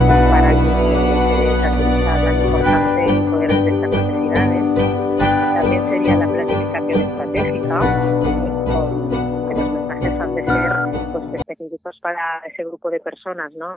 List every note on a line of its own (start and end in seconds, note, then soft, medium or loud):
0.00 2.64 B1 medium
0.00 1.25 B2 medium
0.00 2.64 B2 medium
0.00 0.10 B3 medium
0.00 2.48 B3 medium
0.00 2.48 D4 medium
0.00 0.20 F#4 medium
0.00 0.92 F#5 medium
0.06 2.61 B1 medium
0.06 0.40 D4 medium
0.06 0.91 E4 medium
0.06 1.74 B4 medium
0.06 0.40 B4 medium
0.06 0.47 F#5 medium
0.30 0.63 D4 medium
0.52 0.85 B3 medium
0.73 1.06 D4 medium
0.94 1.36 D4 medium
0.94 1.28 B4 medium
0.94 1.77 F#5 medium
1.15 1.49 F#4 medium
1.36 1.70 B3 medium
1.36 1.79 B3 medium
1.59 1.93 D4 medium
1.78 2.13 B3 medium
1.78 2.65 B3 medium
1.78 2.62 D5 medium
1.78 2.62 F#5 medium
2.01 2.35 D4 medium
2.23 2.56 B4 medium
2.44 6.37 G2 medium
2.44 2.65 F#4 medium
2.51 6.41 D4 medium
2.56 6.46 G4 medium
2.61 2.73 G1 medium
2.61 6.51 B4 medium
2.61 2.95 B4 medium
2.61 2.72 G5 medium
2.65 2.73 G2 medium
2.65 5.17 G2 medium
2.65 7.77 B3 medium
2.65 2.96 D4 medium
2.65 2.74 D4 medium
2.65 7.78 D4 medium
2.65 2.73 B4 medium
2.65 3.04 G5 medium
2.85 3.19 D4 medium
3.06 3.16 G1 medium
3.06 3.15 G2 medium
3.06 3.40 B3 medium
3.06 3.14 D4 medium
3.06 3.16 B4 medium
3.06 3.16 G5 medium
3.27 3.61 D4 medium
3.49 3.58 G1 medium
3.49 3.58 G2 medium
3.49 3.57 D4 medium
3.49 3.83 B4 medium
3.49 3.58 B4 medium
3.49 3.58 G5 medium
3.71 4.05 G4 medium
3.92 4.00 G1 medium
3.92 4.01 G2 medium
3.92 4.26 B3 medium
3.92 4.00 D4 medium
3.92 4.00 B4 medium
3.92 4.01 G5 medium
4.14 4.48 D4 medium
4.35 4.43 G1 medium
4.35 4.43 G2 medium
4.35 4.69 B3 medium
4.35 4.44 D4 medium
4.35 4.43 B4 medium
4.35 4.43 G5 medium
4.56 4.90 D4 medium
4.76 4.85 G1 medium
4.76 4.85 G2 medium
4.76 4.87 D4 medium
4.76 4.84 B4 medium
4.76 5.11 B4 medium
4.76 4.87 G5 medium
4.98 5.32 G4 medium
5.19 5.29 G1 medium
5.19 5.28 G2 medium
5.19 7.77 G2 medium
5.19 5.52 D4 medium
5.19 5.29 D4 medium
5.19 5.27 B4 medium
5.19 5.52 B4 medium
5.19 5.60 G5 medium
5.19 5.30 G5 medium
5.41 5.76 D4 medium
5.61 5.71 G1 medium
5.61 5.71 G2 medium
5.61 5.98 B3 medium
5.61 5.72 D4 medium
5.61 5.69 B4 medium
5.61 5.72 G5 medium
5.86 6.20 D4 medium
6.04 6.15 G1 medium
6.04 6.15 G2 medium
6.04 6.16 D4 medium
6.04 6.12 B4 medium
6.04 6.42 B4 medium
6.04 6.14 G5 medium
6.29 6.64 G4 soft
6.49 6.59 G1 medium
6.49 6.58 G2 medium
6.49 6.85 B3 soft
6.49 6.59 D4 medium
6.49 6.57 B4 medium
6.49 6.57 G5 medium
6.73 7.07 D4 soft
6.92 7.02 G1 medium
6.92 7.02 G2 medium
6.92 7.29 B3 medium
6.92 7.02 D4 medium
6.92 7.00 B4 medium
6.92 7.02 G5 medium
7.17 7.51 D4 medium
7.37 7.45 G1 medium
7.37 7.45 G2 medium
7.37 7.46 D4 medium
7.37 7.46 B4 medium
7.37 7.73 B4 soft
7.37 7.45 G5 medium
7.61 11.42 B2 medium
7.61 7.81 G4 soft
7.67 11.42 D4 soft
7.72 11.42 F#4 soft
7.76 11.42 B4 soft
7.80 7.88 B1 medium
7.80 10.43 B1 medium
7.80 7.89 B2 medium
7.80 11.42 B3 medium
7.80 11.42 D4 medium
7.80 8.13 D4 medium
7.80 7.90 D4 medium
7.80 8.13 B4 medium
7.80 7.89 B4 medium
7.80 8.21 F#5 medium
7.80 7.90 F#5 medium
8.04 8.38 D4 medium
8.24 8.32 B1 medium
8.24 8.32 B2 medium
8.24 8.60 B3 soft
8.24 8.33 D4 soft
8.24 8.32 B4 medium
8.24 8.33 F#5 soft
8.47 8.81 D4 soft
8.66 8.74 B1 medium
8.66 8.76 B2 medium
8.66 8.76 D4 soft
8.66 8.75 B4 medium
8.66 9.03 B4 soft
8.66 8.78 F#5 medium
8.91 9.25 F#4 soft
9.11 9.19 B1 medium
9.11 9.19 B2 soft
9.11 9.47 B3 soft
9.11 9.20 D4 soft
9.11 9.19 B4 soft
9.11 9.21 F#5 medium
9.33 9.69 D4 soft
9.55 9.63 B1 medium
9.55 9.63 B2 medium
9.55 9.92 B3 soft
9.55 9.65 D4 soft
9.55 9.65 B4 soft
9.55 9.66 F#5 soft
9.78 10.14 D4 soft
10.01 10.09 B1 soft
10.01 10.09 B2 medium
10.01 10.10 D4 soft
10.01 10.37 B4 soft
10.01 10.09 B4 soft
10.01 10.10 F#5 soft
10.23 10.60 F#4 soft
10.46 10.55 B1 soft
10.46 11.42 B1 medium
10.46 10.55 B2 medium
10.46 10.81 D4 medium
10.46 10.55 D4 soft
10.46 10.82 B4 soft
10.46 10.56 B4 soft
10.46 10.89 F#5 medium
10.46 10.57 F#5 soft
10.70 11.06 D4 soft
10.94 11.02 B1 soft
10.94 11.02 B2 soft
10.94 11.30 B3 soft
10.94 11.02 D4 soft
10.94 11.02 B4 soft
10.94 11.02 F#5 soft
11.17 11.42 D4 soft
11.38 11.42 B1 soft
11.38 11.42 D4 soft
11.38 11.42 B4 soft
11.38 11.42 F#5 soft